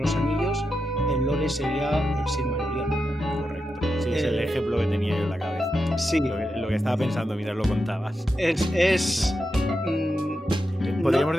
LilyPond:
<<
  \new Staff \with { instrumentName = "Clean electric guitar" } { \time 12/8 \key e \mixolydian \tempo 4. = 63 e'8 g'8 b'4. g'8 g'8 b'8 g'8 gis'4.~ | gis'8 r2 fis''16 e''16 cis''16 e''16 e''4 r4. | r2 r8 fis''16 e''16 cis''16 e''16 cis''4 r4 e''8 | }
  \new Staff \with { instrumentName = "Electric slide guitar" } { \time 12/8 \key e \mixolydian r1. | b'4 gis'4~ gis'16 r2. r8. | r1. | }
  \new Staff \with { instrumentName = "Clean electric guitar" } { \time 12/8 \key e \mixolydian <e d' gis' cis''>8 r4 <d' gis' cis''>8 <e d' gis' cis''>8 <d' gis' cis''>8 <e d' gis' cis''>8 r4. <e d' gis' cis''>8 r8 | <e d' gis' cis''>8 r4 <d' gis' cis''>8 <e d' gis' cis''>8 <d' gis' cis''>8 <e d' gis' cis''>8 r4. <e d' gis' cis''>8 r8 | <a, g cis' fis'>8 r4 <g cis' fis'>8 <a, g cis' fis'>8 <g cis' fis'>8 <a, g cis' fis'>8 r4. <a, g cis' fis'>8 r8 | }
  \new Staff \with { instrumentName = "Tonewheel organ" } { \time 12/8 \key e \mixolydian <gis cis' d' fis''>1. | <gis cis' d' fis'>1. | <b cis' fis' g'>1. | }
  \new Staff \with { instrumentName = "Fingered electric bass" } { \clef bass \time 12/8 \key e \mixolydian gis,,4. b,,4. cis,4. d,4. | e,4. fis,4. e,4. gis,4. | a,4. e,4. g,4. fis,4. | }
  \new DrumStaff \with { instrumentName = "Drums" } \drummode { \time 12/8 r4. r4. r4. r4. | r4. r4. r4. r4. | <hh bd>4 <hh bd>8 <hh sn>4 <hh bd>8 <hh bd sn>4 hh8 <hh sn>4 hh8 | }
>>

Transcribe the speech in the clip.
los Anillos, el lore sería el Silmarillion. Correcto. Sí, es el eh, ejemplo que tenía yo en la cabeza. Sí. Lo que, lo que estaba pensando mientras lo contabas. Es. es mm, Podríamos no,